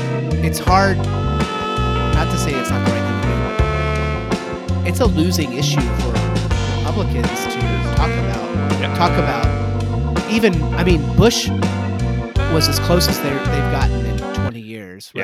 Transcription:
Already playing: C3 D#3 E3 G3 A#3 D#4 E4 A#4 E5
0.31 E2 D5, ride
0.67 G1 F3 G3 B3 D4 F4 A#4, kick, ride
1.04 A4, ride
1.24 D2
1.40 F3 B3 D4 A#4, snare, ride
1.60 muted fingered electric bass stroke
1.76 B1, ride
1.96 B3 D4 A#4
2.13 B1, kick, ride
2.50 E4, ride
2.69 G2 D4
2.86 F3 B3 D4 A#4, snare, ride
3.22 B1 F3 B3 D4 A#4, ride
3.26 A3
3.58 D2 F#3 C4 F4 A4, kick, ride
3.95 ride
4.15 A1
4.31 F#3 C4 F4 A4, snare, ride
4.52 muted fingered electric bass stroke
4.68 F#2, ride
5.05 F#2, kick, ride
5.42 ride
5.61 D3
5.77 B1 F#3 C4 F4 A4, snare
5.99 snare
6.14 A1 F#3 C4 F4 A4, snare
6.35 snare
6.50 G1 F3 A#3 B3 D4 F4 A#4, kick, crash
6.87 ride
7.08 D2
7.24 F3 B3 D4 A#4, snare, ride
7.28 G4
7.44 muted fingered electric bass stroke
7.60 B1, ride
7.65 F4
7.85 D4
7.97 B1, kick, ride
8.02 A#3
8.21 G3
8.33 ride
8.38 F3
8.54 G2 D3
8.70 D3 F3 B3 D4 A#4, snare, ride
9.06 B1 F3 B3 D4 A#4, ride
9.43 G1, kick, ride
9.80 ride
10.00 D2
10.16 F3 B3 D4 A#4, snare, ride
10.36 muted fingered electric bass stroke
10.53 B1, ride
10.72 B3 D4 A#4
10.89 B1, kick, ride
11.25 G5, ride
11.46 G2
11.62 F3 B3 D4 A#4 F5, snare, ride
11.82 E5
11.98 B1 D5, ride
12.35 G1 G3 B3 D4 G4, kick, ride
12.59 E4
12.73 D4, ride
12.92 D2 D4
13.08 F3 B3 D4 A#4, snare, ride
13.13 E4
13.28 D4, muted fingered electric bass stroke
13.45 B1 B3, ride
13.81 B1, kick, ride
14.18 D4, ride
14.37 G2

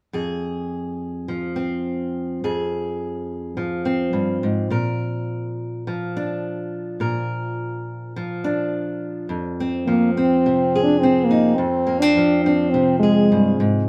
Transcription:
0.13 F2 G#4
1.28 F3
1.56 C4
2.44 F2 G#4
3.57 F3
3.85 C4
4.13 G2
4.43 G#2
4.70 A#2 A#4
5.87 F3
6.17 D4
7.00 A#2 A#4
8.16 F3
8.44 D4
9.29 F2
9.60 C4
9.87 F3 A#3
10.13 C4
10.46 C3
10.75 G#4
10.84 D4
10.99 C4
11.03 C4
11.24 A#3
11.31 D#4
11.55 F2 C4
11.87 A#3
11.99 C4 D4
12.17 F3
12.44 C4 D4
12.70 C3 C4
12.99 G#3 G#4
13.32 G2
13.60 G#2

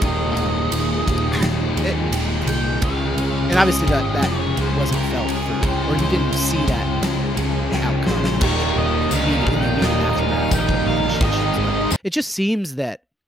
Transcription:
0.01 D#1 D#2 A#2 D#3 G#3 A#3 D#4 G4 D#5, kick, ride
0.37 D#1 G#4, ride
0.71 D#1 G#4, ride
1.07 D#1 D#2 A#2 D#3 G#3 A#3 D#4 G4, kick, snare, ride
1.41 D#1 G4, snare, ride
1.76 D#2 A#2 D#3 G#4, ride
1.80 D#2
2.11 D#1 D#2 A#2 G4, ride
2.15 D#3
2.46 C2 G#4 G5, ride
2.81 C#2 C#3 G#3 C#4 F4 F5 G5, kick, ride
2.85 G#4
3.16 C#2 G#4, ride
3.52 C#2 G#4 D#5, ride
3.86 G#1 C#3 G#3 C#4 F4 G#4 G5, kick, ride
4.21 F1 C#5 G5, snare, ride
4.56 C#2 C#3 G#3 C#4 G#4, ride
4.61 C5
4.91 C#2 C#3 G#3 C#4 A#4 G5, ride
5.28 G#4, ride
5.61 C#2 C#3 G#3 C#4 F4 G#4 C5 G5, kick, ride
5.98 C#2 G#4, ride
6.32 C#2 G#4, ride
6.66 C#2 C#3 G#3 C#4 F4 G#4 G5, kick, snare, ride
7.02 C#2 G5, snare, ride
7.36 C#2 C#3 G#3 C#4 G#4, ride
7.71 C#2 C#3 G#3 C#4 G5, snare
8.07 A#1 G#4 C5, snare
8.24 snare
8.41 D#1 D#2 A#2 D#3 G3 A#3 D#4 G4 A#4 C#5 A#5 D#6, kick, crash
8.59 snare
8.76 D#1 D#3 G3 A#3 D#4 A#4 D#5
9.10 C#2 D#3 G3 A#3 D#4 A#4, tambourine, crash
9.14 F5
9.46 A#1 G4 G5, kick
9.81 D#1 D#2 A#2 D#3 G3 A#3 D#4 G4 D#5, snare, crash
10.17 D#1 D#3 G3 A#3 D#4 F5 G#5
10.51 A#1 D#3 G3 A#3 D#4 G4 G5, kick, tambourine, crash
10.69 kick
10.86 A#1 D#3 G3 A#3 D#4 A#4 F5
11.19 G#1 G#2 D#3 G#3 C4 D#4 G4 D#5 C6, kick, crash
11.38 snare
11.55 G#1 G#3 C4 D#4 G#4 D#5
11.90 F2 D#3 G#3 C4 D#4 G#4 C5, tambourine, crash

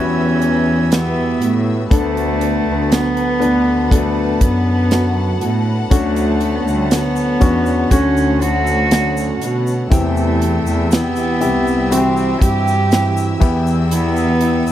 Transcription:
Already playing: E2 E3 B3 C#4 E4 F#4 G4 B4 E5 E6
0.42 closed hi-hat
0.91 E3 B3 E4 G4, snare, closed hi-hat
1.41 A2 B3 E4 G4, closed hi-hat
1.91 D2 D3 F#3 A3 B3 D4 F#4 A4 B4 F#5 A5, kick, closed hi-hat
2.17 closed hi-hat
2.41 B3 F#4 A4, closed hi-hat
2.67 D2
2.91 D3 F#3 B3 F#4 A4, snare, closed hi-hat
3.17 closed hi-hat
3.40 D2 B3 D4 F#4 A4 B4, closed hi-hat
3.91 F#3 A3 B3 D4 F#4 A4, kick, closed hi-hat
4.41 F#2 B3, kick, closed hi-hat
4.91 D3 F#3 B3 F#4 A4, snare, closed hi-hat
5.41 A2 B3 F#4 A4, closed hi-hat
5.90 D2 D3 F#3 A3 C#4 D4 F#4 C#5, kick, closed hi-hat, shaker
6.16 closed hi-hat, shaker
6.41 A3 C#4 F#4, closed hi-hat
6.56 B3
6.65 D2 A3, shaker
6.74 G3
6.84 A3
6.91 D3 F#3 A3 B3 C#4 F#4, snare, closed hi-hat, shaker
7.16 shaker
7.40 E2 A3 C#4 D4 F#4, kick, closed hi-hat, shaker
7.66 shaker
7.90 D2 D3 F#3 A3 C#4 F#4, kick, closed hi-hat, shaker
8.17 shaker
8.42 F#4, closed hi-hat, shaker
8.67 shaker
8.91 D3 F#3 A3 C#4 F#4, snare, closed hi-hat, shaker
9.17 shaker
9.41 B2 A3 C#4 F#4, closed hi-hat, shaker
9.67 shaker
9.90 E2 C3 E3 A3 C4 E4 G4 E5 G5 E6, kick, closed hi-hat, shaker
10.17 shaker
10.41 C4 E4 G4, closed hi-hat
10.67 E2, shaker
10.91 E3 B3 E4 G4, snare, closed hi-hat, shaker
11.16 closed hi-hat, shaker
11.40 C2 C3 E4 G4, closed hi-hat, shaker
11.67 shaker
11.90 E3 C4 E4 F#4 G4, closed hi-hat, shaker
11.98 G4
12.17 shaker
12.41 G2 G4, kick, closed hi-hat, shaker
12.68 shaker
12.92 E3 C4 E4 G4, snare, closed hi-hat, shaker
13.17 shaker
13.40 E2 E3 B3 E4 G4 B4 G5, kick, crash, shaker
13.67 shaker
13.91 E3 B3 E4 G4, closed hi-hat, shaker
14.16 shaker
14.41 B3 E4 G4, closed hi-hat
14.66 E2, shaker

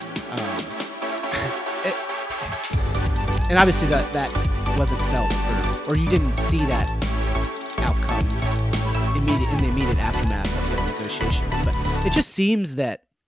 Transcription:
Already playing: A2 E3 C#4 G4 B4, riser
0.02 closed hi-hat
0.16 A3 C#4 E4 G4 C#5, kick, snare, closed hi-hat
0.37 A3 C#4 E4 G4 C#5, snare, closed hi-hat
0.59 kick, snare, closed hi-hat
0.71 A3 C#4 E4 G4 C#5, closed hi-hat
0.80 snare, closed hi-hat
0.84 closed hi-hat
0.87 closed hi-hat
1.02 A3 C#4 E4 G4 C#5
1.23 A3 C#4 E4 G4 C#5
1.45 A3 C#4 E4 G4 C#5
1.66 A3 C#4 E4 G4 C#5
1.88 A3 C#4 E4 G4 C#5
2.09 A3 C#4 E4 G4 C#5
2.30 A3 C#4 E4 G4 C#5
2.42 high tom
2.52 A3 C#4 E4 G4 C#5, mid tom
2.64 snare
2.73 G1 G3 B3 D4 F#4 G4 A4 B4 D5 D6, kick, closed hi-hat, crash, impact
2.95 G1 B3 D4 F#4 G4 D5 D6, closed hi-hat
3.06 kick
3.16 A5, closed hi-hat
3.28 G1 B3 D4 F#4 G4 D5 A5 D6, closed hi-hat
3.33 closed hi-hat
3.37 A5, kick, closed hi-hat
3.41 closed hi-hat
3.45 closed hi-hat
3.59 G1 B3 D4 F#4 G4 D5 D6, snare, closed hi-hat
3.80 closed hi-hat
3.92 G1 B3 D4 F#4 G4 D5 D6
4.02 closed hi-hat
4.14 closed hi-hat
4.18 closed hi-hat
4.23 closed hi-hat
4.27 closed hi-hat
4.30 closed hi-hat
4.35 G1 B3 D4 F#4 G4 D5 D6
4.45 G1 B3 D4 F#4 G4 D5 D6, kick, closed hi-hat
4.66 G1 B3 D4 F#4 G4 D5 A5 D6, closed hi-hat
4.78 B5, kick
4.87 B5, closed hi-hat
4.99 G1 B3 D4 F#4 G4 D5 B5 D6, closed hi-hat
5.04 closed hi-hat
5.09 A5, closed hi-hat
5.13 closed hi-hat
5.16 closed hi-hat
5.30 G1 B3 D4 F#4 G4 D5 D6, snare, closed hi-hat
5.52 closed hi-hat
5.64 G1 B3 D4 F#4 G4 D5 D6
5.73 closed hi-hat
5.85 closed hi-hat
5.90 closed hi-hat
5.95 kick, closed hi-hat
5.99 closed hi-hat
6.02 closed hi-hat
6.07 G2 B3 D4 F#4 G4 D5 D6
6.16 A1 A3 C#4 E4 G4 C#5 C#6, kick, closed hi-hat
6.38 A1 A3 C#4 E4 G4 C#5 C#6, closed hi-hat
6.49 kick
6.59 A5, closed hi-hat
6.71 A1 A3 C#4 E4 G4 C#5 A5 C#6, closed hi-hat
6.76 closed hi-hat
6.80 A5, kick, closed hi-hat
6.84 closed hi-hat
6.88 closed hi-hat
7.02 A1 A3 C#4 E4 G4 C#5 C#6, snare, closed hi-hat
7.23 closed hi-hat
7.35 A1 A3 C#4 E4 G4 C#5 C#6
7.45 closed hi-hat
7.56 closed hi-hat
7.61 closed hi-hat
7.66 closed hi-hat
7.70 closed hi-hat
7.73 closed hi-hat
7.78 A1 A3 C#4 E4 G4 C#5 C#6
7.87 A1 A3 C#4 E4 G4 C#5 C#6, kick, closed hi-hat
8.09 A1 A3 C#4 E4 G4 C#5 A5 C#6, closed hi-hat
8.21 kick
8.30 closed hi-hat
8.42 A1 A3 C#4 E4 G4 C#5 C#6, closed hi-hat
8.47 closed hi-hat
8.52 closed hi-hat
8.56 closed hi-hat
8.59 closed hi-hat
8.73 A1 A3 C#4 E4 G4 C#5 C#6, snare, closed hi-hat
8.85 B5
8.95 A1 A3 C#4 E4 G4 E5 B5 E6, closed hi-hat
9.06 C#6
9.16 closed hi-hat
9.28 A2 A3 C#4 E4 G4 C#5 B5 C#6, closed hi-hat
9.33 closed hi-hat
9.37 kick, closed hi-hat
9.41 closed hi-hat
9.45 closed hi-hat
9.59 D1 D3 A3 B3 D4 E4 F#4 B4 B5, kick, closed hi-hat
9.80 D1 A3 B3 D4 F#4 B4 B5, closed hi-hat
9.92 kick
10.02 A5, closed hi-hat
10.14 D1 A3 B3 D4 F#4 B4 A5 B5, closed hi-hat
10.18 closed hi-hat
10.23 A5, kick, closed hi-hat
10.27 closed hi-hat
10.30 closed hi-hat
10.45 D1 A3 B3 D4 F#4 B4 B5, snare, closed hi-hat
10.66 closed hi-hat
10.78 D1 A3 B3 D4 F#4 B4 B5
10.88 closed hi-hat
10.99 closed hi-hat
11.04 closed hi-hat
11.09 closed hi-hat
11.13 closed hi-hat
11.16 closed hi-hat
11.21 D1 A3 B3 D4 F#4 B4 B5
11.30 D1 A3 B3 D4 F#4 B4 B5, kick, closed hi-hat
11.52 D1 A3 B3 D4 F#4 B4 A5 B5, closed hi-hat
11.64 B5, kick
11.73 B5, closed hi-hat
11.85 D1 A3 B3 D4 F#4 B4 B5, closed hi-hat
11.90 closed hi-hat
11.95 A5, closed hi-hat
11.99 closed hi-hat
12.02 closed hi-hat
12.16 D1 A3 B3 D4 F#4 B4 B5, snare, closed hi-hat

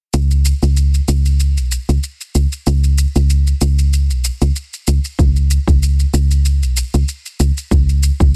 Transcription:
0.14 C#2, shaker
0.31 shaker
0.45 shaker
0.63 C#2, shaker
0.77 shaker
0.94 shaker
1.08 C#2, shaker
1.26 shaker
1.40 shaker
1.57 B1, shaker
1.72 shaker
1.89 C#2, shaker
2.03 shaker
2.21 shaker
2.35 C#2, shaker
2.52 shaker
2.67 C#2, shaker
2.84 shaker
2.98 shaker
3.16 C#2, shaker
3.30 shaker
3.47 shaker
3.61 C#2, shaker
3.79 shaker
3.93 shaker
4.10 B1, shaker
4.25 shaker
4.42 C#2, shaker
4.56 shaker
4.73 shaker
4.87 C#2, shaker
5.05 shaker
5.19 C#2, kick, shaker
5.36 shaker
5.51 shaker
5.67 C#2, kick, shaker
5.83 shaker
6.00 shaker
6.14 C#2, shaker
6.31 shaker
6.45 shaker
6.62 B1, shaker
6.77 shaker
6.94 C#2, shaker
7.08 shaker
7.26 shaker
7.40 C#2, shaker
7.57 shaker
7.71 C#2, kick, shaker
7.89 shaker
8.03 shaker
8.20 C#2, kick, shaker

